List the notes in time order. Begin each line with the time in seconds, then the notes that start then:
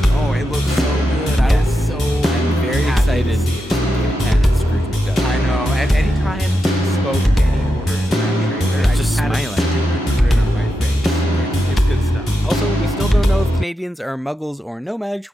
0.03 A1, kick, closed hi-hat
0.53 C#2, closed hi-hat
0.67 snare
0.77 C#2, snare, closed hi-hat
1.26 C#2, closed hi-hat
1.38 kick
1.49 A1, kick, closed hi-hat
1.99 C#2, closed hi-hat
2.23 E2, snare, closed hi-hat
2.73 C#2, closed hi-hat
2.97 E1, kick, closed hi-hat
3.46 closed hi-hat
3.70 B1, snare, closed hi-hat
4.20 G#1, closed hi-hat
4.32 kick
4.44 E1, kick, closed hi-hat
4.93 G#1, closed hi-hat
5.16 B1, snare, closed hi-hat
5.66 C#2, closed hi-hat
5.89 D2, kick, closed hi-hat
6.40 F#2, closed hi-hat
6.64 F#2, snare, closed hi-hat
7.13 F#2, closed hi-hat
7.25 kick
7.37 D2, kick, closed hi-hat
7.87 F#2, closed hi-hat
8.11 A2, snare, closed hi-hat
8.61 F#2, closed hi-hat
8.84 A1, kick, closed hi-hat
9.34 closed hi-hat
9.57 E2, snare, closed hi-hat
10.07 C#2, closed hi-hat
10.19 kick
10.31 A1, kick, closed hi-hat
10.80 C#2, closed hi-hat
11.04 E2, snare, closed hi-hat
11.54 F#1, closed hi-hat
11.77 E1, kick, closed hi-hat
12.27 G#1, closed hi-hat
12.50 G#1, snare, closed hi-hat
13.00 G#1, closed hi-hat
13.12 kick
13.23 E1, kick, closed hi-hat